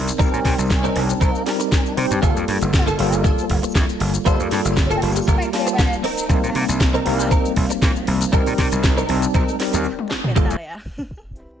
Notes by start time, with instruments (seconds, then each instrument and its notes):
Already playing: slap bass C2, tine electric piano G3 C4 D#4 A#4
0.08 closed hi-hat, shaker
0.18 slap bass C2, tine electric piano G3 C4 D#4 A#4, clean electric guitar C4 D#4 A#4, kick, closed hi-hat, shaker
0.33 slap bass A#2, shaker
0.44 slap bass C3, muted clean electric guitar stroke, kick, snare, open hi-hat
0.58 slap bass C2, closed hi-hat, shaker
0.70 kick, snare, closed hi-hat, shaker
0.83 clean electric guitar C4 D#4 A#4, shaker
0.95 slap bass C2, tine electric piano G3 C4 D#4 A5, open hi-hat
1.09 closed hi-hat, shaker
1.20 slap bass C2, clean electric guitar C4 D#4 A#4, kick, closed hi-hat, shaker
1.35 shaker
1.46 tine electric piano G3 C4 D#4 A#4, snare, open hi-hat
1.59 muted clean electric guitar stroke, closed hi-hat, shaker
1.71 muted clean electric guitar stroke, kick, snare, closed hi-hat, shaker
1.86 shaker
1.97 slap bass C3, tine electric piano G3 C4 D#4 C5, muted clean electric guitar stroke, open hi-hat
2.11 slap bass G2, closed hi-hat, shaker
2.22 slap bass G1, tine electric piano G3 A#3 F4 A4, clean electric guitar A#3 F4 A4, kick, closed hi-hat, shaker
2.36 slap bass F2, shaker
2.47 slap bass G2, muted clean electric guitar stroke, open hi-hat
2.62 slap bass G1, closed hi-hat, shaker
2.73 kick, snare, closed hi-hat, shaker
2.86 clean electric guitar A#3 F4 A4, shaker
2.98 slap bass G1, tine electric piano G3 A#3 F4 A4, open hi-hat
3.12 closed hi-hat, shaker
3.24 clean electric guitar A#3 F4 A4, kick, closed hi-hat, shaker
3.38 shaker
3.50 slap bass G1, kick, open hi-hat
3.62 muted clean electric guitar stroke, closed hi-hat, shaker
3.75 slap bass F2, muted clean electric guitar stroke, kick, snare, closed hi-hat, shaker
3.89 shaker
4.00 slap bass G1, muted clean electric guitar stroke, open hi-hat
4.14 closed hi-hat, shaker
4.25 slap bass G1, tine electric piano G3 A#3 F4 A4, clean electric guitar A#3 F4 C5, kick, closed hi-hat, shaker
4.40 slap bass F2, shaker
4.51 slap bass G2, muted clean electric guitar stroke, snare, open hi-hat
4.65 slap bass G1, closed hi-hat, shaker
4.77 kick, snare, closed hi-hat, shaker
4.90 clean electric guitar A#3 F4 A4, shaker
5.02 slap bass G1, tine electric piano G3 A#3 F4 G4, open hi-hat
5.16 closed hi-hat, shaker
5.27 slap bass G1, clean electric guitar A#3 F4 A#4, kick, closed hi-hat, shaker
5.42 shaker
5.53 tine electric piano G3 A#3 F4 A5, snare, open hi-hat
5.66 muted clean electric guitar stroke, closed hi-hat, shaker
5.78 muted clean electric guitar stroke, kick, snare, closed hi-hat, shaker
5.93 shaker
6.03 clean electric guitar C4 D#4 A#4, open hi-hat
6.17 closed hi-hat, shaker
6.29 slap bass C2, tine electric piano G3 A#3 C4 D#4, kick, closed hi-hat, shaker
6.43 slap bass A#2, shaker
6.54 slap bass C3, muted clean electric guitar stroke, open hi-hat
6.68 slap bass C2, closed hi-hat, shaker
6.80 kick, snare, closed hi-hat, shaker
6.93 clean electric guitar C4 D#4 A#4, shaker
7.05 slap bass C2, tine electric piano G3 A#3 C4 D#4, open hi-hat
7.19 closed hi-hat, shaker
7.30 clean electric guitar C4 D#4 A#4, kick, closed hi-hat, shaker
7.45 shaker
7.56 slap bass C2, kick, open hi-hat
7.69 muted clean electric guitar stroke, closed hi-hat, shaker
7.82 slap bass A#2, muted clean electric guitar stroke, kick, snare, closed hi-hat, shaker
7.96 shaker
8.07 slap bass C2, muted clean electric guitar stroke, open hi-hat
8.21 closed hi-hat, shaker
8.32 slap bass C2, tine electric piano G3 C4 D#4 A#4, clean electric guitar C4 D#4 A#4, kick, closed hi-hat, shaker
8.46 slap bass A#2, open hi-hat, shaker
8.58 slap bass C3, muted clean electric guitar stroke, kick, snare, open hi-hat
8.72 slap bass C2, closed hi-hat, shaker
8.84 kick, snare, closed hi-hat, shaker
8.96 clean electric guitar C4 D#4 A#4, shaker
9.09 slap bass C2, tine electric piano G3 C4 D#4 A5, open hi-hat
9.22 closed hi-hat, shaker
9.34 slap bass C2, clean electric guitar C4 D#4 A#4, kick, closed hi-hat, shaker
9.48 shaker
9.60 tine electric piano G3 C4 D#4 A#4, snare, open hi-hat
9.73 slap bass D#2, muted clean electric guitar stroke, closed hi-hat, shaker
9.99 high tom
10.11 snare
10.24 mid tom
10.35 slap bass G1, tine electric piano G3 A#3 F4 A4, clean electric guitar A#3 F4 G4 A4, kick, closed hi-hat, impact, shaker
10.50 slap bass F2, shaker